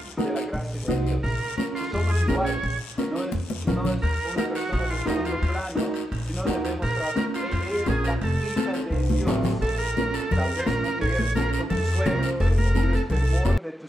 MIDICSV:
0, 0, Header, 1, 5, 480
1, 0, Start_track
1, 0, Key_signature, -5, "minor"
1, 0, Tempo, 349243
1, 1695, Time_signature, 4, 2, 24, 8
1, 13216, Key_signature, -5, "minor"
1, 18659, End_track
2, 0, Start_track
2, 0, Title_t, "Transistor combo organ"
2, 0, Program_c, 0, 18
2, 1692, Note_on_c, 0, 70, 81
2, 2140, Note_off_c, 0, 70, 0
2, 2160, Note_on_c, 0, 70, 81
2, 2271, Note_off_c, 0, 70, 0
2, 2405, Note_on_c, 0, 65, 70
2, 2633, Note_off_c, 0, 65, 0
2, 2661, Note_on_c, 0, 65, 79
2, 2891, Note_on_c, 0, 68, 80
2, 2905, Note_off_c, 0, 65, 0
2, 3116, Note_off_c, 0, 68, 0
2, 3134, Note_on_c, 0, 70, 94
2, 3243, Note_off_c, 0, 70, 0
2, 3361, Note_on_c, 0, 73, 90
2, 3815, Note_off_c, 0, 73, 0
2, 5525, Note_on_c, 0, 70, 94
2, 5977, Note_off_c, 0, 70, 0
2, 6015, Note_on_c, 0, 70, 89
2, 6123, Note_off_c, 0, 70, 0
2, 6265, Note_on_c, 0, 66, 82
2, 6483, Note_off_c, 0, 66, 0
2, 6499, Note_on_c, 0, 66, 81
2, 6734, Note_on_c, 0, 65, 78
2, 6745, Note_off_c, 0, 66, 0
2, 6959, Note_off_c, 0, 65, 0
2, 6983, Note_on_c, 0, 63, 75
2, 7204, Note_off_c, 0, 63, 0
2, 7230, Note_on_c, 0, 65, 71
2, 7671, Note_off_c, 0, 65, 0
2, 9383, Note_on_c, 0, 70, 102
2, 9846, Note_off_c, 0, 70, 0
2, 9862, Note_on_c, 0, 70, 94
2, 9969, Note_off_c, 0, 70, 0
2, 10107, Note_on_c, 0, 65, 78
2, 10549, Note_off_c, 0, 65, 0
2, 10602, Note_on_c, 0, 65, 74
2, 10814, Note_off_c, 0, 65, 0
2, 10847, Note_on_c, 0, 68, 86
2, 11079, Note_off_c, 0, 68, 0
2, 11081, Note_on_c, 0, 70, 85
2, 11184, Note_off_c, 0, 70, 0
2, 11321, Note_on_c, 0, 69, 81
2, 11979, Note_off_c, 0, 69, 0
2, 13214, Note_on_c, 0, 69, 95
2, 13438, Note_off_c, 0, 69, 0
2, 13446, Note_on_c, 0, 70, 95
2, 13937, Note_on_c, 0, 69, 87
2, 13945, Note_off_c, 0, 70, 0
2, 14182, Note_on_c, 0, 70, 99
2, 14183, Note_off_c, 0, 69, 0
2, 14554, Note_on_c, 0, 72, 64
2, 14574, Note_off_c, 0, 70, 0
2, 14653, Note_off_c, 0, 72, 0
2, 14655, Note_on_c, 0, 70, 98
2, 15101, Note_off_c, 0, 70, 0
2, 15134, Note_on_c, 0, 73, 105
2, 15580, Note_off_c, 0, 73, 0
2, 15605, Note_on_c, 0, 70, 101
2, 15832, Note_off_c, 0, 70, 0
2, 15854, Note_on_c, 0, 70, 95
2, 15961, Note_off_c, 0, 70, 0
2, 16078, Note_on_c, 0, 69, 92
2, 16576, Note_on_c, 0, 70, 106
2, 16579, Note_off_c, 0, 69, 0
2, 16908, Note_off_c, 0, 70, 0
2, 17056, Note_on_c, 0, 69, 96
2, 17162, Note_off_c, 0, 69, 0
2, 17291, Note_on_c, 0, 70, 96
2, 17785, Note_off_c, 0, 70, 0
2, 17796, Note_on_c, 0, 69, 87
2, 17898, Note_off_c, 0, 69, 0
2, 18034, Note_on_c, 0, 69, 90
2, 18468, Note_off_c, 0, 69, 0
2, 18505, Note_on_c, 0, 69, 95
2, 18659, Note_off_c, 0, 69, 0
2, 18659, End_track
3, 0, Start_track
3, 0, Title_t, "Clean electric guitar"
3, 0, Program_c, 1, 27
3, 240, Note_on_c, 1, 63, 82
3, 247, Note_on_c, 1, 70, 83
3, 248, Note_on_c, 1, 66, 73
3, 583, Note_off_c, 1, 63, 0
3, 585, Note_off_c, 1, 70, 0
3, 587, Note_off_c, 1, 66, 0
3, 1210, Note_on_c, 1, 63, 84
3, 1216, Note_on_c, 1, 66, 79
3, 1226, Note_on_c, 1, 72, 94
3, 1549, Note_off_c, 1, 63, 0
3, 1550, Note_off_c, 1, 66, 0
3, 1557, Note_off_c, 1, 72, 0
3, 2170, Note_on_c, 1, 61, 67
3, 2179, Note_on_c, 1, 65, 59
3, 2188, Note_on_c, 1, 70, 73
3, 2509, Note_off_c, 1, 61, 0
3, 2514, Note_off_c, 1, 65, 0
3, 2516, Note_off_c, 1, 70, 0
3, 3146, Note_on_c, 1, 61, 73
3, 3152, Note_on_c, 1, 65, 67
3, 3160, Note_on_c, 1, 68, 76
3, 3477, Note_off_c, 1, 61, 0
3, 3480, Note_off_c, 1, 65, 0
3, 3482, Note_off_c, 1, 68, 0
3, 4094, Note_on_c, 1, 61, 76
3, 4107, Note_on_c, 1, 65, 70
3, 4110, Note_on_c, 1, 70, 86
3, 4433, Note_off_c, 1, 61, 0
3, 4435, Note_off_c, 1, 65, 0
3, 4439, Note_off_c, 1, 70, 0
3, 5046, Note_on_c, 1, 61, 83
3, 5052, Note_on_c, 1, 65, 75
3, 5060, Note_on_c, 1, 70, 87
3, 5388, Note_off_c, 1, 61, 0
3, 5389, Note_off_c, 1, 65, 0
3, 5394, Note_off_c, 1, 70, 0
3, 5993, Note_on_c, 1, 63, 65
3, 6005, Note_on_c, 1, 66, 58
3, 6011, Note_on_c, 1, 70, 67
3, 6341, Note_off_c, 1, 63, 0
3, 6347, Note_off_c, 1, 66, 0
3, 6349, Note_off_c, 1, 70, 0
3, 6949, Note_on_c, 1, 63, 69
3, 6960, Note_on_c, 1, 70, 76
3, 6961, Note_on_c, 1, 66, 65
3, 7299, Note_off_c, 1, 63, 0
3, 7304, Note_off_c, 1, 70, 0
3, 7305, Note_off_c, 1, 66, 0
3, 7908, Note_on_c, 1, 63, 78
3, 7913, Note_on_c, 1, 66, 72
3, 7922, Note_on_c, 1, 70, 88
3, 8259, Note_off_c, 1, 63, 0
3, 8260, Note_off_c, 1, 66, 0
3, 8266, Note_off_c, 1, 70, 0
3, 8870, Note_on_c, 1, 63, 92
3, 8877, Note_on_c, 1, 66, 74
3, 8879, Note_on_c, 1, 70, 93
3, 9220, Note_off_c, 1, 63, 0
3, 9222, Note_off_c, 1, 66, 0
3, 9224, Note_off_c, 1, 70, 0
3, 9836, Note_on_c, 1, 61, 64
3, 9842, Note_on_c, 1, 65, 62
3, 9848, Note_on_c, 1, 70, 76
3, 10183, Note_off_c, 1, 61, 0
3, 10185, Note_off_c, 1, 65, 0
3, 10189, Note_off_c, 1, 70, 0
3, 10810, Note_on_c, 1, 61, 70
3, 10819, Note_on_c, 1, 65, 68
3, 10826, Note_on_c, 1, 70, 78
3, 11151, Note_off_c, 1, 61, 0
3, 11153, Note_off_c, 1, 65, 0
3, 11158, Note_off_c, 1, 70, 0
3, 11767, Note_on_c, 1, 60, 65
3, 11778, Note_on_c, 1, 65, 63
3, 11780, Note_on_c, 1, 69, 75
3, 12109, Note_off_c, 1, 60, 0
3, 12111, Note_off_c, 1, 65, 0
3, 12115, Note_off_c, 1, 69, 0
3, 12738, Note_on_c, 1, 60, 85
3, 12748, Note_on_c, 1, 65, 76
3, 12749, Note_on_c, 1, 69, 90
3, 13075, Note_off_c, 1, 60, 0
3, 13076, Note_off_c, 1, 65, 0
3, 13079, Note_off_c, 1, 69, 0
3, 13708, Note_on_c, 1, 61, 63
3, 13715, Note_on_c, 1, 65, 62
3, 13720, Note_on_c, 1, 70, 81
3, 14039, Note_off_c, 1, 61, 0
3, 14039, Note_off_c, 1, 65, 0
3, 14043, Note_off_c, 1, 70, 0
3, 14655, Note_on_c, 1, 61, 71
3, 14659, Note_on_c, 1, 65, 67
3, 14669, Note_on_c, 1, 70, 82
3, 14991, Note_off_c, 1, 61, 0
3, 14994, Note_off_c, 1, 65, 0
3, 14996, Note_off_c, 1, 70, 0
3, 15621, Note_on_c, 1, 61, 71
3, 15630, Note_on_c, 1, 65, 62
3, 15637, Note_on_c, 1, 69, 72
3, 15954, Note_off_c, 1, 61, 0
3, 15956, Note_off_c, 1, 65, 0
3, 15961, Note_off_c, 1, 69, 0
3, 16574, Note_on_c, 1, 61, 77
3, 16576, Note_on_c, 1, 65, 66
3, 16585, Note_on_c, 1, 70, 87
3, 16908, Note_off_c, 1, 65, 0
3, 16909, Note_off_c, 1, 61, 0
3, 16914, Note_off_c, 1, 70, 0
3, 17529, Note_on_c, 1, 60, 68
3, 17536, Note_on_c, 1, 65, 60
3, 17546, Note_on_c, 1, 69, 75
3, 17866, Note_off_c, 1, 60, 0
3, 17868, Note_off_c, 1, 65, 0
3, 17874, Note_off_c, 1, 69, 0
3, 18484, Note_on_c, 1, 60, 75
3, 18496, Note_on_c, 1, 65, 73
3, 18502, Note_on_c, 1, 72, 83
3, 18659, Note_off_c, 1, 60, 0
3, 18659, Note_off_c, 1, 65, 0
3, 18659, Note_off_c, 1, 72, 0
3, 18659, End_track
4, 0, Start_track
4, 0, Title_t, "Upright bass"
4, 0, Program_c, 2, 32
4, 730, Note_on_c, 2, 34, 90
4, 1116, Note_off_c, 2, 34, 0
4, 1212, Note_on_c, 2, 36, 88
4, 1597, Note_off_c, 2, 36, 0
4, 1702, Note_on_c, 2, 34, 92
4, 1891, Note_off_c, 2, 34, 0
4, 2653, Note_on_c, 2, 41, 93
4, 3038, Note_off_c, 2, 41, 0
4, 3136, Note_on_c, 2, 34, 86
4, 3520, Note_off_c, 2, 34, 0
4, 3618, Note_on_c, 2, 34, 91
4, 3809, Note_off_c, 2, 34, 0
4, 4584, Note_on_c, 2, 41, 83
4, 4965, Note_off_c, 2, 41, 0
4, 5057, Note_on_c, 2, 34, 87
4, 5441, Note_off_c, 2, 34, 0
4, 5536, Note_on_c, 2, 39, 82
4, 5728, Note_off_c, 2, 39, 0
4, 6493, Note_on_c, 2, 34, 89
4, 6878, Note_off_c, 2, 34, 0
4, 6973, Note_on_c, 2, 39, 84
4, 7359, Note_off_c, 2, 39, 0
4, 7447, Note_on_c, 2, 39, 89
4, 7643, Note_off_c, 2, 39, 0
4, 8407, Note_on_c, 2, 34, 85
4, 8795, Note_off_c, 2, 34, 0
4, 8896, Note_on_c, 2, 39, 83
4, 9281, Note_off_c, 2, 39, 0
4, 9374, Note_on_c, 2, 34, 94
4, 9567, Note_off_c, 2, 34, 0
4, 10338, Note_on_c, 2, 41, 87
4, 10722, Note_off_c, 2, 41, 0
4, 10823, Note_on_c, 2, 34, 85
4, 11205, Note_off_c, 2, 34, 0
4, 11290, Note_on_c, 2, 29, 89
4, 11485, Note_off_c, 2, 29, 0
4, 12238, Note_on_c, 2, 36, 87
4, 12630, Note_off_c, 2, 36, 0
4, 12723, Note_on_c, 2, 33, 85
4, 13112, Note_off_c, 2, 33, 0
4, 13206, Note_on_c, 2, 34, 89
4, 13978, Note_off_c, 2, 34, 0
4, 14181, Note_on_c, 2, 41, 92
4, 14562, Note_off_c, 2, 41, 0
4, 14662, Note_on_c, 2, 34, 99
4, 14851, Note_off_c, 2, 34, 0
4, 15145, Note_on_c, 2, 34, 91
4, 15908, Note_off_c, 2, 34, 0
4, 16092, Note_on_c, 2, 41, 97
4, 16476, Note_off_c, 2, 41, 0
4, 16576, Note_on_c, 2, 36, 107
4, 16766, Note_off_c, 2, 36, 0
4, 17043, Note_on_c, 2, 29, 98
4, 17813, Note_off_c, 2, 29, 0
4, 18002, Note_on_c, 2, 36, 90
4, 18389, Note_off_c, 2, 36, 0
4, 18493, Note_on_c, 2, 29, 105
4, 18659, Note_off_c, 2, 29, 0
4, 18659, End_track
5, 0, Start_track
5, 0, Title_t, "Drums"
5, 258, Note_on_c, 9, 63, 77
5, 265, Note_on_c, 9, 73, 63
5, 395, Note_off_c, 9, 63, 0
5, 403, Note_off_c, 9, 73, 0
5, 493, Note_on_c, 9, 73, 66
5, 631, Note_off_c, 9, 73, 0
5, 740, Note_on_c, 9, 63, 28
5, 741, Note_on_c, 9, 74, 66
5, 877, Note_off_c, 9, 63, 0
5, 878, Note_off_c, 9, 74, 0
5, 1210, Note_on_c, 9, 63, 70
5, 1237, Note_on_c, 9, 73, 64
5, 1347, Note_off_c, 9, 63, 0
5, 1374, Note_off_c, 9, 73, 0
5, 1466, Note_on_c, 9, 73, 66
5, 1603, Note_off_c, 9, 73, 0
5, 1703, Note_on_c, 9, 63, 33
5, 1709, Note_on_c, 9, 74, 67
5, 1841, Note_off_c, 9, 63, 0
5, 1846, Note_off_c, 9, 74, 0
5, 2168, Note_on_c, 9, 63, 75
5, 2191, Note_on_c, 9, 73, 66
5, 2305, Note_off_c, 9, 63, 0
5, 2328, Note_off_c, 9, 73, 0
5, 2425, Note_on_c, 9, 73, 60
5, 2562, Note_off_c, 9, 73, 0
5, 2660, Note_on_c, 9, 63, 30
5, 2665, Note_on_c, 9, 74, 63
5, 2798, Note_off_c, 9, 63, 0
5, 2803, Note_off_c, 9, 74, 0
5, 3130, Note_on_c, 9, 63, 71
5, 3146, Note_on_c, 9, 73, 68
5, 3268, Note_off_c, 9, 63, 0
5, 3283, Note_off_c, 9, 73, 0
5, 3387, Note_on_c, 9, 73, 66
5, 3525, Note_off_c, 9, 73, 0
5, 3619, Note_on_c, 9, 63, 31
5, 3622, Note_on_c, 9, 74, 67
5, 3757, Note_off_c, 9, 63, 0
5, 3760, Note_off_c, 9, 74, 0
5, 4094, Note_on_c, 9, 63, 74
5, 4098, Note_on_c, 9, 73, 68
5, 4232, Note_off_c, 9, 63, 0
5, 4235, Note_off_c, 9, 73, 0
5, 4340, Note_on_c, 9, 73, 63
5, 4478, Note_off_c, 9, 73, 0
5, 4564, Note_on_c, 9, 63, 85
5, 4584, Note_on_c, 9, 74, 63
5, 4701, Note_off_c, 9, 63, 0
5, 4721, Note_off_c, 9, 74, 0
5, 4811, Note_on_c, 9, 63, 81
5, 4948, Note_off_c, 9, 63, 0
5, 5047, Note_on_c, 9, 64, 83
5, 5060, Note_on_c, 9, 73, 65
5, 5185, Note_off_c, 9, 64, 0
5, 5197, Note_off_c, 9, 73, 0
5, 5289, Note_on_c, 9, 64, 80
5, 5307, Note_on_c, 9, 73, 64
5, 5427, Note_off_c, 9, 64, 0
5, 5444, Note_off_c, 9, 73, 0
5, 5541, Note_on_c, 9, 63, 31
5, 5541, Note_on_c, 9, 74, 67
5, 5547, Note_on_c, 9, 65, 63
5, 5678, Note_off_c, 9, 63, 0
5, 5679, Note_off_c, 9, 74, 0
5, 5684, Note_off_c, 9, 65, 0
5, 6016, Note_on_c, 9, 73, 67
5, 6020, Note_on_c, 9, 63, 77
5, 6025, Note_on_c, 9, 65, 62
5, 6153, Note_off_c, 9, 73, 0
5, 6158, Note_off_c, 9, 63, 0
5, 6162, Note_off_c, 9, 65, 0
5, 6256, Note_on_c, 9, 65, 61
5, 6257, Note_on_c, 9, 73, 65
5, 6394, Note_off_c, 9, 65, 0
5, 6395, Note_off_c, 9, 73, 0
5, 6494, Note_on_c, 9, 63, 29
5, 6499, Note_on_c, 9, 74, 59
5, 6503, Note_on_c, 9, 65, 58
5, 6632, Note_off_c, 9, 63, 0
5, 6636, Note_off_c, 9, 74, 0
5, 6641, Note_off_c, 9, 65, 0
5, 6971, Note_on_c, 9, 65, 61
5, 6971, Note_on_c, 9, 66, 66
5, 6974, Note_on_c, 9, 63, 65
5, 6984, Note_on_c, 9, 73, 71
5, 7109, Note_off_c, 9, 65, 0
5, 7109, Note_off_c, 9, 66, 0
5, 7112, Note_off_c, 9, 63, 0
5, 7122, Note_off_c, 9, 73, 0
5, 7218, Note_on_c, 9, 65, 62
5, 7224, Note_on_c, 9, 73, 66
5, 7355, Note_off_c, 9, 65, 0
5, 7361, Note_off_c, 9, 73, 0
5, 7458, Note_on_c, 9, 65, 67
5, 7463, Note_on_c, 9, 63, 32
5, 7463, Note_on_c, 9, 74, 63
5, 7596, Note_off_c, 9, 65, 0
5, 7600, Note_off_c, 9, 63, 0
5, 7600, Note_off_c, 9, 74, 0
5, 7934, Note_on_c, 9, 65, 64
5, 7939, Note_on_c, 9, 63, 78
5, 7953, Note_on_c, 9, 73, 67
5, 8072, Note_off_c, 9, 65, 0
5, 8076, Note_off_c, 9, 63, 0
5, 8090, Note_off_c, 9, 73, 0
5, 8162, Note_on_c, 9, 65, 57
5, 8182, Note_on_c, 9, 73, 64
5, 8300, Note_off_c, 9, 65, 0
5, 8319, Note_off_c, 9, 73, 0
5, 8411, Note_on_c, 9, 65, 62
5, 8413, Note_on_c, 9, 63, 30
5, 8421, Note_on_c, 9, 74, 59
5, 8548, Note_off_c, 9, 65, 0
5, 8551, Note_off_c, 9, 63, 0
5, 8559, Note_off_c, 9, 74, 0
5, 8888, Note_on_c, 9, 65, 65
5, 8888, Note_on_c, 9, 66, 63
5, 8894, Note_on_c, 9, 63, 66
5, 8897, Note_on_c, 9, 73, 70
5, 9025, Note_off_c, 9, 65, 0
5, 9025, Note_off_c, 9, 66, 0
5, 9031, Note_off_c, 9, 63, 0
5, 9034, Note_off_c, 9, 73, 0
5, 9135, Note_on_c, 9, 65, 67
5, 9137, Note_on_c, 9, 73, 67
5, 9272, Note_off_c, 9, 65, 0
5, 9274, Note_off_c, 9, 73, 0
5, 9373, Note_on_c, 9, 63, 30
5, 9376, Note_on_c, 9, 65, 67
5, 9384, Note_on_c, 9, 74, 67
5, 9510, Note_off_c, 9, 63, 0
5, 9514, Note_off_c, 9, 65, 0
5, 9522, Note_off_c, 9, 74, 0
5, 9850, Note_on_c, 9, 73, 71
5, 9854, Note_on_c, 9, 65, 64
5, 9858, Note_on_c, 9, 63, 74
5, 9987, Note_off_c, 9, 73, 0
5, 9991, Note_off_c, 9, 65, 0
5, 9996, Note_off_c, 9, 63, 0
5, 10092, Note_on_c, 9, 65, 62
5, 10095, Note_on_c, 9, 73, 66
5, 10229, Note_off_c, 9, 65, 0
5, 10232, Note_off_c, 9, 73, 0
5, 10329, Note_on_c, 9, 63, 31
5, 10330, Note_on_c, 9, 74, 61
5, 10341, Note_on_c, 9, 65, 63
5, 10466, Note_off_c, 9, 63, 0
5, 10467, Note_off_c, 9, 74, 0
5, 10478, Note_off_c, 9, 65, 0
5, 10807, Note_on_c, 9, 73, 64
5, 10808, Note_on_c, 9, 63, 72
5, 10812, Note_on_c, 9, 65, 58
5, 10945, Note_off_c, 9, 73, 0
5, 10946, Note_off_c, 9, 63, 0
5, 10950, Note_off_c, 9, 65, 0
5, 11054, Note_on_c, 9, 73, 66
5, 11056, Note_on_c, 9, 65, 61
5, 11191, Note_off_c, 9, 73, 0
5, 11193, Note_off_c, 9, 65, 0
5, 11290, Note_on_c, 9, 74, 66
5, 11292, Note_on_c, 9, 65, 64
5, 11297, Note_on_c, 9, 63, 33
5, 11427, Note_off_c, 9, 74, 0
5, 11429, Note_off_c, 9, 65, 0
5, 11435, Note_off_c, 9, 63, 0
5, 11777, Note_on_c, 9, 73, 70
5, 11783, Note_on_c, 9, 63, 76
5, 11783, Note_on_c, 9, 65, 62
5, 11914, Note_off_c, 9, 73, 0
5, 11920, Note_off_c, 9, 63, 0
5, 11921, Note_off_c, 9, 65, 0
5, 12008, Note_on_c, 9, 73, 63
5, 12022, Note_on_c, 9, 65, 60
5, 12145, Note_off_c, 9, 73, 0
5, 12159, Note_off_c, 9, 65, 0
5, 12262, Note_on_c, 9, 63, 28
5, 12264, Note_on_c, 9, 65, 78
5, 12264, Note_on_c, 9, 74, 65
5, 12400, Note_off_c, 9, 63, 0
5, 12401, Note_off_c, 9, 65, 0
5, 12402, Note_off_c, 9, 74, 0
5, 12503, Note_on_c, 9, 63, 83
5, 12508, Note_on_c, 9, 65, 68
5, 12641, Note_off_c, 9, 63, 0
5, 12646, Note_off_c, 9, 65, 0
5, 12738, Note_on_c, 9, 64, 81
5, 12750, Note_on_c, 9, 66, 87
5, 12752, Note_on_c, 9, 73, 69
5, 12876, Note_off_c, 9, 64, 0
5, 12887, Note_off_c, 9, 66, 0
5, 12889, Note_off_c, 9, 73, 0
5, 12973, Note_on_c, 9, 64, 77
5, 12985, Note_on_c, 9, 66, 69
5, 12985, Note_on_c, 9, 73, 66
5, 13110, Note_off_c, 9, 64, 0
5, 13122, Note_off_c, 9, 73, 0
5, 13123, Note_off_c, 9, 66, 0
5, 13226, Note_on_c, 9, 56, 100
5, 13226, Note_on_c, 9, 74, 70
5, 13363, Note_off_c, 9, 74, 0
5, 13364, Note_off_c, 9, 56, 0
5, 13702, Note_on_c, 9, 63, 75
5, 13704, Note_on_c, 9, 73, 68
5, 13840, Note_off_c, 9, 63, 0
5, 13842, Note_off_c, 9, 73, 0
5, 13938, Note_on_c, 9, 73, 67
5, 14075, Note_off_c, 9, 73, 0
5, 14171, Note_on_c, 9, 64, 79
5, 14181, Note_on_c, 9, 74, 71
5, 14188, Note_on_c, 9, 56, 79
5, 14308, Note_off_c, 9, 64, 0
5, 14318, Note_off_c, 9, 74, 0
5, 14325, Note_off_c, 9, 56, 0
5, 14657, Note_on_c, 9, 63, 76
5, 14663, Note_on_c, 9, 73, 66
5, 14794, Note_off_c, 9, 63, 0
5, 14800, Note_off_c, 9, 73, 0
5, 14904, Note_on_c, 9, 73, 69
5, 15041, Note_off_c, 9, 73, 0
5, 15137, Note_on_c, 9, 56, 100
5, 15139, Note_on_c, 9, 74, 72
5, 15275, Note_off_c, 9, 56, 0
5, 15276, Note_off_c, 9, 74, 0
5, 15377, Note_on_c, 9, 63, 72
5, 15514, Note_off_c, 9, 63, 0
5, 15604, Note_on_c, 9, 63, 80
5, 15616, Note_on_c, 9, 73, 74
5, 15741, Note_off_c, 9, 63, 0
5, 15753, Note_off_c, 9, 73, 0
5, 15845, Note_on_c, 9, 73, 68
5, 15982, Note_off_c, 9, 73, 0
5, 16084, Note_on_c, 9, 74, 69
5, 16091, Note_on_c, 9, 64, 78
5, 16102, Note_on_c, 9, 56, 79
5, 16222, Note_off_c, 9, 74, 0
5, 16228, Note_off_c, 9, 64, 0
5, 16240, Note_off_c, 9, 56, 0
5, 16572, Note_on_c, 9, 73, 75
5, 16579, Note_on_c, 9, 63, 81
5, 16579, Note_on_c, 9, 64, 62
5, 16579, Note_on_c, 9, 66, 69
5, 16709, Note_off_c, 9, 73, 0
5, 16716, Note_off_c, 9, 63, 0
5, 16716, Note_off_c, 9, 64, 0
5, 16716, Note_off_c, 9, 66, 0
5, 16806, Note_on_c, 9, 73, 74
5, 16943, Note_off_c, 9, 73, 0
5, 17045, Note_on_c, 9, 74, 65
5, 17049, Note_on_c, 9, 56, 108
5, 17182, Note_off_c, 9, 74, 0
5, 17186, Note_off_c, 9, 56, 0
5, 17294, Note_on_c, 9, 63, 71
5, 17432, Note_off_c, 9, 63, 0
5, 17522, Note_on_c, 9, 63, 76
5, 17531, Note_on_c, 9, 73, 74
5, 17659, Note_off_c, 9, 63, 0
5, 17669, Note_off_c, 9, 73, 0
5, 17776, Note_on_c, 9, 73, 66
5, 17913, Note_off_c, 9, 73, 0
5, 18003, Note_on_c, 9, 74, 68
5, 18005, Note_on_c, 9, 56, 72
5, 18014, Note_on_c, 9, 64, 72
5, 18140, Note_off_c, 9, 74, 0
5, 18142, Note_off_c, 9, 56, 0
5, 18152, Note_off_c, 9, 64, 0
5, 18484, Note_on_c, 9, 66, 71
5, 18485, Note_on_c, 9, 73, 72
5, 18498, Note_on_c, 9, 63, 74
5, 18622, Note_off_c, 9, 66, 0
5, 18622, Note_off_c, 9, 73, 0
5, 18636, Note_off_c, 9, 63, 0
5, 18659, End_track
0, 0, End_of_file